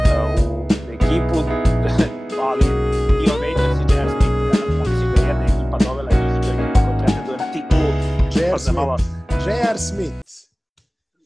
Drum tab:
CC |----------------|----------------|----------------|x---------------|
HH |x-x-x-x-x-x-x-x-|x-x-x-x-x-x-x-x-|x-x-x-x-x-x-x-x-|--x-x-x-x-x-x-o-|
SD |----o-------o-o-|----o-------ooo-|----o-------ooo-|----o-------oo--|
BD |o-o---o---o-----|o--o----o-o-----|o-o---o---o-----|o--o--o-o-o-----|